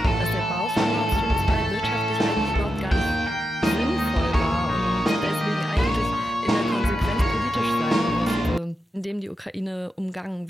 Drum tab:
HH |o---o---o---o---|o---o---o---o---|o---o---o---o---|
SD |----o-------o---|----o-------o---|----o--o----o-o-|
FT |----------------|----------------|---------------o|
BD |o-----ooo-----o-|o------oo-------|o-----ooo-------|